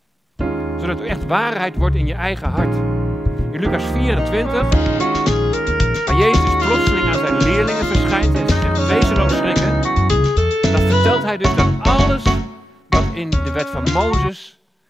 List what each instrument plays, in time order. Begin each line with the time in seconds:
0.39 upright bass D#2, grand piano D#3 G#3 C#4 F4
1.08 upright bass D#3
1.21 upright bass D#3
1.76 upright bass C#2
2.04 upright bass A#1
2.44 upright bass F2
2.57 upright bass A#1, grand piano D#3 G#3 C#4 F4
3.25 upright bass A#2
3.38 upright bass A#2
3.64 upright bass D#2, grand piano F3 A#3 D#4 G4
3.92 upright bass C#2
4.18 upright bass A#1, tenor saxophone D#4
4.46 tenor saxophone C#4
4.60 upright bass A#1
4.71 upright bass D#2, grand piano D#3 G#3 C#4 F4, tenor saxophone D#4, kick, crash
4.86 upright bass A#1, kick
4.99 grand piano D#3 G#3 C#4 F4, tenor saxophone F#4, closed hi-hat
5.14 muted upright bass stroke, snare
5.26 upright bass A#1, tenor saxophone G#4, snare, closed hi-hat
5.53 tenor saxophone A#4, closed hi-hat
5.67 upright bass D#2, closed hi-hat
5.80 upright bass A#1, kick, closed hi-hat
5.94 snare, closed hi-hat
6.07 upright bass C#2, tenor saxophone F#4, closed hi-hat
6.22 closed hi-hat
6.33 upright bass D#2, grand piano D#3 G#3 C#4 F4, snare, closed hi-hat
6.47 kick, closed hi-hat
6.60 tenor saxophone F4, open hi-hat
6.73 grand piano D#3 G#3 C#4 F4, closed hi-hat
6.86 upright bass D#2, kick, closed hi-hat
7.02 upright bass A#1
7.13 tenor saxophone C#4, closed hi-hat
7.27 grand piano D#3 G#3 C#4 F4, muted upright bass stroke, closed hi-hat
7.40 upright bass A#1, grand piano D#3 G#3 C#4 F4, snare, closed hi-hat
7.54 closed hi-hat
7.67 tenor saxophone D#4, open hi-hat
7.81 upright bass D#2, tenor saxophone F4
7.94 upright bass A#1, grand piano D#3 G#3 C#4 D#4, kick, closed hi-hat
8.08 muted upright bass stroke, snare, closed hi-hat
8.21 upright bass C#2, closed hi-hat
8.34 grand piano D#3 G#3 C#4 D#4, closed hi-hat
8.48 upright bass F2, tenor saxophone D#4, snare, closed hi-hat
8.62 kick
8.75 tenor saxophone C#4, open hi-hat
8.88 grand piano D#3 G#3 C#4 F#4, closed hi-hat
9.02 upright bass F#2, grand piano C#3 F#3 B3 E4, kick, closed hi-hat
9.16 upright bass C#2, kick
9.29 grand piano C#3 E3 F#3 B3, tenor saxophone D#4, closed hi-hat
9.44 muted upright bass stroke
9.56 upright bass C#2, snare, closed hi-hat
9.83 tenor saxophone F#4, closed hi-hat
9.96 upright bass F#2, closed hi-hat
10.10 upright bass C#2, tenor saxophone G#4, kick, closed hi-hat
10.23 muted upright bass stroke, snare, closed hi-hat
10.36 upright bass E2, tenor saxophone A4, closed hi-hat
10.51 closed hi-hat
10.63 upright bass F#2, grand piano C#3 F#3 B3 E4, snare, closed hi-hat
10.77 kick, closed hi-hat
10.90 tenor saxophone B4, open hi-hat
11.04 grand piano C#3 F#3 B3 E4, closed hi-hat
11.44 upright bass F#1, grand piano F#3 A3 C#4, tenor saxophone F#4, kick, snare
11.58 upright bass F#1, grand piano F#3 A3 C#4, tenor saxophone F#4, kick, snare
11.85 upright bass F#1, grand piano F#3 A3 C#4, tenor saxophone F#4, kick, snare
11.98 upright bass F#1, grand piano F#3 A3 C#4, tenor saxophone F#4, kick, snare
12.25 upright bass F#1, grand piano F#3 A3 C#4, tenor saxophone F#4, kick, snare
12.92 upright bass F#1, grand piano F#3 A3 C#4, tenor saxophone F#4, kick, snare
13.32 upright bass D#2, tenor saxophone C#4, kick, closed hi-hat
13.46 closed hi-hat
13.59 closed hi-hat
13.73 upright bass D#2
13.85 tenor saxophone F4, snare, closed hi-hat
14.01 closed hi-hat
14.11 upright bass C#2, tenor saxophone F#4, kick, closed hi-hat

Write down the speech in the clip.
Zodat het echt waarheid wordt in je eigen hart. In Lucas 24 Waar Jezus dus plotseling aan zijn leerlingen verschijnt en ze zich wezenloos schrikken, dan vertelt hij dus dat alles wat in de wet van Mozes